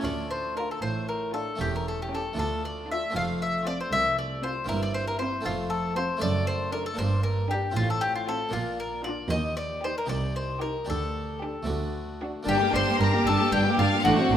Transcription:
0.00 double bass section D2, cello section D2, harpsichord D2 A3 D4 F4
0.04 mandolin D5
0.31 mandolin C5
0.56 viola section D4, violin section F4 A5, mandolin A#4
0.71 mandolin A4
0.82 double bass section A1, cello section A2, harpsichord A2, mandolin C5
1.09 mandolin A#4
1.34 viola section D4, violin section F4 A5, mandolin A4
1.56 harpsichord A3 C#4 G4
1.60 double bass section E1, harpsichord E2, cello section E2, mandolin G4
1.76 mandolin A#4
1.88 mandolin A4
2.02 mandolin G4
2.11 viola section C#4, violin section G4 A5, mandolin A4
2.33 cello section D2, harpsichord A3 D4 F4
2.38 harpsichord D2, double bass section D2, mandolin A4
2.65 mandolin D5
2.88 viola section D4, violin section F4 A5, mandolin E5
3.10 harpsichord A3 C4 F4
3.15 double bass section F1, cello section F2, harpsichord F2, mandolin F5
3.42 mandolin E5
3.66 viola section C4, violin section F4 A5, mandolin D5
3.81 mandolin C5
3.92 harpsichord C2, cello section C2, double bass section C2, mandolin E5
4.18 mandolin D5
4.42 viola section C4, violin section F4 A5, mandolin C5
4.64 harpsichord A#3 C4 E4
4.69 double bass section G1, cello section G2, harpsichord G2, mandolin A#4
4.83 mandolin D5
4.94 mandolin C5
5.08 mandolin A#4
5.19 viola section C4, violin section E4 A#5, mandolin C5
5.41 harpsichord A3 C4 F4
5.45 double bass section F1, harpsichord F2, cello section F2, mandolin F4
5.70 mandolin A4
5.95 viola section C4, violin section F4 A5, mandolin C5
6.17 harpsichord A3 D4 A4
6.21 double bass section F#1, harpsichord F#2, cello section F#2, mandolin D5
6.47 mandolin C5
6.72 viola section D4, violin section A4 A5, mandolin A#4
6.86 mandolin A4
6.94 harpsichord A#3 D4 G4
6.99 double bass section G1, harpsichord G2, cello section G2, mandolin C5
7.23 mandolin A#4
7.50 viola section D4, violin section G4 A#5, mandolin G4
7.71 harpsichord C4 F4
7.76 double bass section A1, cello section A2, harpsichord A2, mandolin F4
7.90 mandolin A4
8.01 mandolin G4
8.15 mandolin F4
8.28 viola section C4, violin section F4 C6, mandolin A4
8.49 harpsichord A#3 D4 F4
8.53 double bass section A#1, cello section A#2, harpsichord A#2, mandolin F4
8.80 mandolin A#4
9.04 viola section D4, violin section F4 A#5, mandolin D5
9.28 cello section D#2, double bass section D#2, harpsichord D#2 D#4 G4, mandolin D#5
9.57 mandolin D5
9.83 viola section D#4, violin section G4 G5, mandolin C5
9.98 mandolin A#4
10.06 harpsichord C2 D#4 G4, double bass section C2, cello section C2, mandolin D5
10.36 mandolin C5
10.61 viola section D#4, violin section G4 G5, mandolin A#4
10.85 harpsichord D2 D4 G4, double bass section D2, cello section D2
10.90 mandolin A4
11.42 viola section D4, violin section G4 G5
11.63 harpsichord A3 D4 F#4
11.67 harpsichord D2, double bass section D2, cello section D2
12.22 viola section D4, violin section F#4 A5
12.43 harpsichord A#3 D4 G4, violin section D4
12.47 double bass section G1, harpsichord G2, cello section G2, viola section G3, mandolin G4, violin section G5
12.60 viola section A#3, violin section G4
12.73 double bass section G1, cello section G2, harpsichord G2, viola section G3, violin section D4 C6, mandolin C5
12.87 viola section A#3, violin section G4
13.00 double bass section G1, cello section G2, harpsichord G2, viola section G3, violin section D4 A#5, mandolin A#4
13.14 viola section A#3, violin section G4
13.25 double bass section G1, cello section G2, harpsichord G2, viola section G3, violin section D4 A5, mandolin A4
13.40 viola section A#3, violin section G4
13.52 double bass section G1, cello section G2, harpsichord G2, viola section G3, violin section D4 G5, mandolin G4
13.65 viola section A#3, violin section G4
13.78 double bass section G1, harpsichord G2, cello section G2, viola section G3, violin section D4 F5, mandolin F4
13.93 viola section A#3, violin section G4
14.00 harpsichord C4 D4
14.04 double bass section A1, harpsichord A2, cello section A2, viola section A3, violin section D4 F#5, mandolin F#4
14.19 viola section C4, violin section F#4
14.30 double bass section A1, cello section A2, harpsichord A2, viola section A3, violin section D4

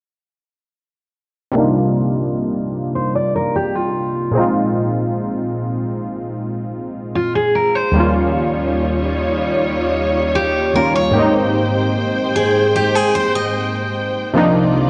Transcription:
1.51 synth keys C3 G3 A#3
1.56 synth keys D4 D#4 F4
2.95 steel-string acoustic guitar C5
3.15 steel-string acoustic guitar D5
3.35 steel-string acoustic guitar A#4
3.55 steel-string acoustic guitar G4
3.75 steel-string acoustic guitar F4
4.32 synth keys A#2 G#3 C4
4.38 synth keys D#4 F4
7.15 steel-string acoustic guitar F4
7.35 steel-string acoustic guitar G#4
7.55 steel-string acoustic guitar A#4
7.75 steel-string acoustic guitar C5
7.92 synth keys D#2 G3 A#3, string section F4
7.96 string section G3 D#4 C#5, synth keys C#4 F4
10.35 steel-string acoustic guitar G4
10.74 synth keys D#2 G3 A#3 C#4, steel-string acoustic guitar A#4
10.78 synth keys F4
10.95 steel-string acoustic guitar C#5
11.11 synth keys G#2 G4
11.15 string section G#3 C5 G5, synth keys A#3 C4
11.19 synth keys D#4
12.35 steel-string acoustic guitar G#4
12.76 steel-string acoustic guitar G4
12.95 steel-string acoustic guitar G#4
13.15 steel-string acoustic guitar C5
13.35 steel-string acoustic guitar D#5
14.34 string section C2 D#3 A#3 F4 D5, synth keys C3 F3 A#3 D4 D#4

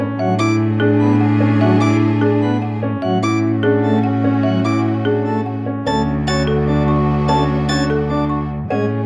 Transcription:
0.00 grand piano C#4
0.19 cello A2, pipe organ F#3, clarinet D4, string section D4 G#4, marimba E5
0.39 grand piano E4, violin D6
0.80 grand piano D4, marimba G#4
1.00 pipe organ B3
1.20 marimba F#5
1.40 grand piano C#4
1.60 pipe organ F#3, marimba E5
1.81 grand piano E4, violin D6
2.21 grand piano D4, marimba G#4
2.41 pipe organ B3
2.62 marimba F#5
2.83 grand piano C#4
3.02 cello A2, pipe organ F#3, clarinet C#4, string section C#4 F#4, marimba E5
3.23 grand piano E4, violin D6
3.63 grand piano D4, marimba G#4
3.83 pipe organ A3
4.04 marimba F#5
4.24 grand piano C#4
4.43 pipe organ F#3, marimba E5
4.64 grand piano E4, violin D6
5.05 grand piano D4, marimba G#4
5.25 pipe organ A3
5.46 marimba F#5
5.66 grand piano C#4
5.86 cello D2, pipe organ A3, grand piano C#4, string section D4 F#4, clarinet F#4, marimba A5, violin A6
6.27 pipe organ C#4, grand piano F#4, violin A6
6.47 marimba A4
6.68 pipe organ D4, grand piano D4
6.88 marimba C#6
7.28 pipe organ A3, grand piano C#4, marimba A5, violin A6
7.69 pipe organ C#4, grand piano F#4, violin A6
7.90 marimba A4
8.09 pipe organ D4, grand piano D4
8.29 marimba C#6
8.70 cello A2, pipe organ G#3, grand piano C#4, string section C#4 G#4, clarinet G#4, marimba F#5

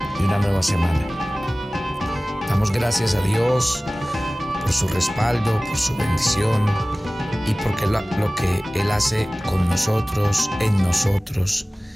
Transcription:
Already playing: fingered electric bass C2, tonewheel organ D4 E4 C5, clean electric guitar C5
0.03 high conga
0.14 clean electric guitar E3 C4 D4 G4 D5, shekere
0.28 fingered electric bass C2, clean electric guitar C4 D4 G4, snare, low agogo
0.42 clean electric guitar B4, kick, shekere
0.55 fingered electric bass G2, high conga
0.68 clean electric guitar E3 C4 D4 G4 C5, low conga, shekere
0.82 clean electric guitar A4, snare, low agogo
0.94 clean electric guitar E3 C4 D4 G4, kick, shekere
1.09 fingered electric bass C2, clean electric guitar G4, snare
1.20 snare, low agogo, shekere
1.35 clean electric guitar C4 D4 G4 C5
1.47 clean electric guitar B4, kick, shekere
1.62 fingered electric bass C2
1.73 clean electric guitar E3 C4 D4 C5, snare, low conga, low agogo, shekere
1.77 clean electric guitar G4
1.89 high conga
2.01 fingered electric bass G1, clean electric guitar B3 D4 G4 D5, tonewheel organ G4 B4, kick, snare, low agogo, shekere
2.15 clean electric guitar C5, high conga
2.27 clean electric guitar B3 D4 G4, shekere
2.41 fingered electric bass G1, clean electric guitar D4 G4 D5, snare, low agogo
2.53 kick, shekere
2.69 fingered electric bass C2, clean electric guitar A4, high conga
2.80 clean electric guitar B3 D4 B4, low conga, shekere
2.84 clean electric guitar G4
2.94 snare, low agogo
3.06 fingered electric bass D2, clean electric guitar F3 A3 D4 A4 B4, tonewheel organ D4 F4 A4, kick, shekere
3.20 fingered electric bass D2, snare
3.34 clean electric guitar A4, snare, low agogo, shekere
3.48 clean electric guitar A3 D4 A4 D5
3.61 kick, shekere
3.75 fingered electric bass D2, clean electric guitar F5
3.86 clean electric guitar F3 A3 D4 A4, snare, low agogo, shekere
4.01 clean electric guitar D5, high conga
4.13 fingered electric bass C2, clean electric guitar E3 C4 D4 G4 C5, tonewheel organ E4 C5, kick, snare, low agogo, shekere
4.28 high conga
4.39 clean electric guitar E3 C4 D4 G4 D5, shekere
4.54 fingered electric bass C2, clean electric guitar C4 D4 G4, snare, low agogo
4.67 clean electric guitar B4, kick, shekere
4.80 fingered electric bass G2, snare, high conga
4.92 clean electric guitar E3 C4 G4 C5, muted clean electric guitar stroke, low conga, shekere
5.08 clean electric guitar A4, snare, low agogo
5.19 clean electric guitar E3 C4 D4 G4, kick, shekere
5.33 fingered electric bass C2, clean electric guitar G4, snare
5.47 snare, low agogo, shekere
5.60 clean electric guitar C4 D4 G4 C5
5.73 clean electric guitar B4, kick, shekere
5.86 fingered electric bass C2
5.98 clean electric guitar E3 C4 D4 G4 C5, snare, low conga, low agogo, shekere
6.13 high conga
6.25 fingered electric bass G1, clean electric guitar B3 G4 D5, tonewheel organ G4 B4, muted clean electric guitar stroke, kick, snare, low agogo, shekere
6.40 clean electric guitar C5, high conga
6.51 clean electric guitar B3 D4 G4, high conga, shekere
6.67 fingered electric bass G1, clean electric guitar D4 G4 D5, snare, low agogo
6.79 kick, shekere
6.92 fingered electric bass A1, muted clean electric guitar stroke, snare, high conga
7.05 clean electric guitar B3 D4 B4, low conga, shekere
7.09 clean electric guitar G4
7.19 snare, high conga, low agogo
7.30 fingered electric bass D2, clean electric guitar F3 A3 B4, tonewheel organ F4 A4, kick, shekere
7.34 clean electric guitar D4 A4
7.45 fingered electric bass D2, snare
7.59 clean electric guitar A4, snare, low agogo, shekere
7.71 clean electric guitar A3 D4 A4 D5, low conga
7.85 kick, shekere
7.98 fingered electric bass G2, clean electric guitar F5, snare
8.11 clean electric guitar F3 A3 D4 A4, snare, low conga, low agogo, shekere
8.26 clean electric guitar D5, high conga
8.38 fingered electric bass C2, clean electric guitar E3 C4 E4 G4, kick, snare, low agogo, shekere
8.53 clean electric guitar A4
8.64 clean electric guitar E3 C4 E4 G4 B4, shekere
8.79 fingered electric bass C2, clean electric guitar C4 G4 C5, muted clean electric guitar stroke, snare, low agogo
8.91 kick, shekere
9.05 clean electric guitar A4, high conga, shekere
9.18 clean electric guitar E3 C4 E4 G4, snare, low conga, shekere
9.32 snare, low agogo
9.44 fingered electric bass G1, clean electric guitar B3 D4 G4, kick, shekere
9.59 snare, high conga
9.70 fingered electric bass D2, clean electric guitar B3 D4 G4 B4, snare, low agogo, shekere
9.86 clean electric guitar D4 G4
9.98 kick, shekere
10.12 clean electric guitar G4, high conga, shekere
10.24 snare, high conga, low conga, low agogo, shekere
10.38 clean electric guitar D4 G4 C5
10.51 fingered electric bass C2, clean electric guitar G3 C4 E4 G4, kick, snare, low agogo, shekere
10.67 clean electric guitar A4
10.77 clean electric guitar G3 C4 E4 G4, shekere
10.81 clean electric guitar G4
10.93 fingered electric bass C2, clean electric guitar C4 G4, snare, low agogo
11.04 clean electric guitar A4, kick, shekere

